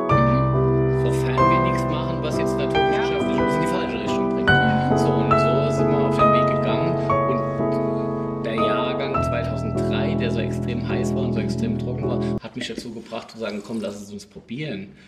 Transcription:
Already playing: F#3 B3 E4 G#4 B4 C#5 B5 C#6
0.09 C2 D5 D6
0.53 G3 B3 E4 G4
1.38 G3 B3 E4 G4 C5 C6
2.32 G3 B3 E4 G4
2.75 G4 G5
3.20 G3 B3 E4 G4
3.38 B4 B5
4.07 G3 B3 E4 G4
4.48 F#1 F#5 F#6
4.90 A3 B3 E4 G#4
5.31 E5 E6
5.78 A3 B3 E4 G#4
6.19 D#5 D#6
6.68 A3 B3 E4 G#4
7.10 C#5 C#6
7.59 A3 B3 E4 G#4
8.58 A3 B3 E4 G#4 D#5 D#6
9.14 E1 E5 E6
9.75 G#3 C#4 E4 F#4
10.89 G#3 C#4 E4 F#4
12.01 G#3 C#4 E4 F#4

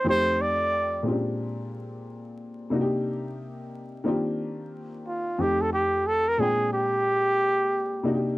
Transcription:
0.04 F2 A3 C4 D#4 G4
0.09 C5
0.41 D5
1.03 A#2 G#3 C4 C#4
1.07 F4 G4
1.12 D4
2.70 C3 A#3 D4 D#4
2.75 F#4
2.81 G4
4.04 D#3 A#3 C4 D4 F4
4.08 G4
5.07 F4
5.38 F2 A3 C4 D#4 G4
5.62 A4
5.73 G4
6.07 A4
6.28 A#4
6.38 A#2 G#3 C4 D4 F4 G#4
6.42 G5
6.73 G4
8.03 C3 A#3 D4 D#4
8.08 F#4
8.14 G4

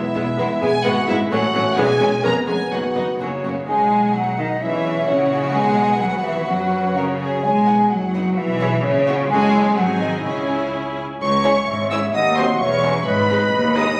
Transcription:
Already playing: G#3 B3 E4 E5
0.14 E1 E2 G#3 B3 E4
0.38 E1 E2 G#3 B3 E4
0.62 E1 E2 G#3 B3 E4 G#4 G#5
0.84 G#1 G#2 G#3 B3 E4 F#4 F#5
1.08 G#1 G#2 G#3 B3 E4 E5
1.31 A1 A2 F#3 A3 C#4 F#4 F#5
1.54 A1 A2 F#3 A3 C#4
1.77 E1 E2 E3 G#3 C#4 G#4 G#5
2.00 E1 E2 E3 G#3 C#4
2.23 F1 F2 G#3 B3 C#4 A#4 A#5
2.46 F1 F2 G#3 B3 C#4 G#4 G#5
2.71 F#1 F#2 D#3 B3 D#4 F#4 F#5
2.95 F#1 F#2 D#3 B3 D#4 F#4
3.20 F#1 F#2 C#3 F#3 A#3 C#4 F#4 C#5
3.44 F#1 F#2 F#3 A#3 C#4 F#4
3.68 B1 G#3 D#4 G#4 F#5 G#5
4.15 F#3 F#4 F#5
4.38 D#3 D#4 D#5
4.62 E3 C#4 E4 G#4 E5
5.08 A#1 C#3 C#4 F#4 C#5 F#5
5.53 B1 G#3 B3 D#4 G#4 G#5
6.00 D#2 F#3 F#4 B4 F#5
6.23 E3 E4 E5
6.47 F#2 F#3 C#4 F#4 F#5
6.96 C#3 C#4 A#4 C#5
7.19 G#4
7.42 B1 G#3 G#4 G#5
7.66 B3 D#4 B4 F#5
7.89 F#1 F#3 F#4 F#5
8.14 B3 D#4 B4 F#5
8.36 B1 E3 E4 E5
8.61 C#4 E4 G#4 C#5
8.82 A#1 C#3 C#4 C#5
9.08 C#4 E4 F#4 C#5
9.29 F#1 G#3 C#4 F#4 G#4 A4 C#5 G#5
9.54 E4
9.76 G#1 F#3 C4 D#4 F#4 G#4 F#5 G#5
9.99 D#3 D#4 D#5
10.23 C#2 C#3 C#4 E4 G#4 C#5 G#5
11.20 C#2 C#5 C#6
11.44 G#3 C#4 E4 G#4 C#5
11.67 G#1 G#2 E5
11.90 G#3 C#4 E4 G#4 C#5 E5 E6
12.14 D#2 D#5 F#5 D#6
12.36 F#3 C4 F#4 C5 C6
12.58 E1 E2 C#5 E5 C#6
12.83 G#3 C#4 E4 G#4
13.06 G#1 G#2 B4 D#5 B5
13.29 G#3 D#4 B4
13.53 D#2
13.76 G#3 D#4 B4 D#5 D#6

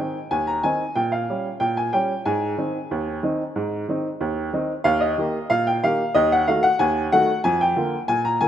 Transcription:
Already playing: G5
0.00 D#3 C4 D#4
0.31 D#2 G#5
0.47 A#5
0.63 D#3 C4 D#4 G#5
0.96 A#2 G5
1.12 F5
1.30 G3 C#4
1.60 A#2 G5
1.77 G#5
1.93 G3 C#4 G5
2.26 G#2 G#5
2.58 D#3 C4 D#4
2.91 D#2
3.23 D#3 C4 D#4
3.56 G#2
3.88 D#3 C4 D#4
4.21 D#2
4.53 D#3 C4 D#4
4.84 D#2 F5
5.00 D#5
5.18 D#3 A#3 G4
5.50 A#2 F5
5.67 G5
5.83 D#3 A#3 G4 F5
6.15 D#2 D#5
6.32 F#5
6.48 D#3 A3 F#4 F5
6.63 F#5
6.79 D#2 G#5
7.12 D#3 A3 F#4 F#5
7.44 F2 G#5
7.61 G5
7.76 D3 A#3 F4
8.08 A#2 G#5
8.25 A#5
8.41 D3 A#3 F4 G#5

